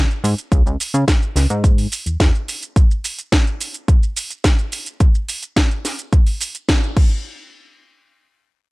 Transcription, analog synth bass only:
0.24 0.35 G#2 loud
0.52 0.63 C#2 loud
0.66 0.77 C#2 loud
0.94 1.05 C#3 medium
1.36 1.47 C#2 medium
1.50 1.87 G#2 loud
2.06 2.17 E2 soft
2.20 2.31 E2 loud

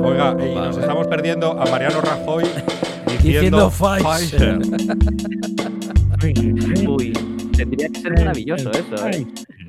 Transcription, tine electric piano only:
0.00 0.79 F3 soft
0.00 0.79 C4 soft
0.00 0.79 E4 medium
0.00 3.21 B4 medium
0.00 0.85 C5 medium
0.00 1.62 E5 medium
0.83 1.58 D5 medium
1.62 2.76 E5 medium
4.38 5.53 G3 soft
4.38 5.53 A3 soft
4.38 5.53 E4 medium
6.36 6.92 A3 soft
6.36 6.92 A#3 soft
6.36 6.92 C4 soft
6.36 6.92 F4 soft

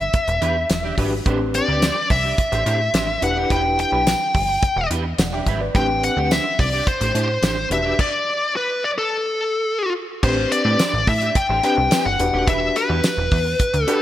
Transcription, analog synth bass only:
0.28 0.39 E1 loud
0.42 0.65 E2 loud
0.70 0.93 E1 medium
0.98 1.21 G#1 medium
1.26 1.61 A1 medium
1.68 1.92 D2 medium
2.10 2.34 C2 medium
2.52 2.64 A1 loud
2.66 2.90 A2 loud
2.94 3.17 A1 medium
3.22 3.46 E1 medium
3.50 3.85 E1 loud
3.92 4.16 B1 medium
4.35 4.58 G1 medium
4.76 4.88 E1 loud
4.91 5.14 E2 loud
5.18 5.42 E1 medium
5.46 5.70 G#1 medium
5.75 6.10 A1 loud
6.17 6.40 D2 medium
6.59 6.82 C2 medium
7.01 7.12 A1 medium
7.15 7.38 A2 medium
7.42 7.66 A1 medium
7.70 7.94 E1 medium
10.23 10.47 A1 loud
10.65 10.77 A2 loud
10.93 11.05 A1 loud
11.07 11.31 A2 loud
11.49 11.61 A1 medium
11.77 11.89 C2 medium
12.05 12.17 G1 medium
12.19 12.31 E1 medium
12.34 12.45 D#1 medium
12.47 12.71 E1 loud
12.89 13.01 E2 loud
13.17 13.29 E1 loud
13.32 13.55 E2 loud
13.74 13.85 D2 medium

